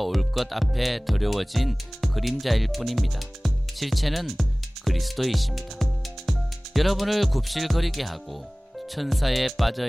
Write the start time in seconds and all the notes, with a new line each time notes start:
0.15 kick
0.38 closed hi-hat
0.62 kick
0.85 closed hi-hat
1.09 kick
1.33 closed hi-hat
1.56 kick, shaker
1.80 closed hi-hat, shaker
1.93 shaker
2.04 kick, shaker
2.27 closed hi-hat, shaker
2.40 shaker
2.51 kick, shaker
2.74 closed hi-hat, shaker
2.87 shaker
2.98 kick, shaker
3.11 shaker
3.22 closed hi-hat
3.34 shaker
3.45 kick, shaker
3.69 closed hi-hat, shaker
3.82 shaker
3.92 kick, shaker
4.16 closed hi-hat, shaker
4.29 shaker
4.40 kick, shaker
4.63 closed hi-hat, shaker
4.76 shaker
4.87 kick, shaker
5.00 shaker
5.10 closed hi-hat
5.23 shaker
5.34 kick, shaker
5.58 closed hi-hat, shaker
5.70 shaker
5.81 kick, shaker
6.05 closed hi-hat, shaker
6.18 shaker
6.29 kick, shaker
6.52 closed hi-hat, shaker
6.65 shaker
6.76 kick, shaker
6.89 shaker
7.00 closed hi-hat
7.12 shaker
7.23 kick, shaker
7.47 closed hi-hat, shaker
7.60 shaker
7.70 kick, shaker
7.94 closed hi-hat, shaker
8.07 shaker
9.12 kick, shaker
9.36 closed hi-hat
9.49 shaker
9.59 kick, shaker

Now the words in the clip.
올것 앞에 더려워진 그림자일 뿐입니다. 실체는 그리스도이십니다. 여러분을 굽실거리게 하고 천사에 빠져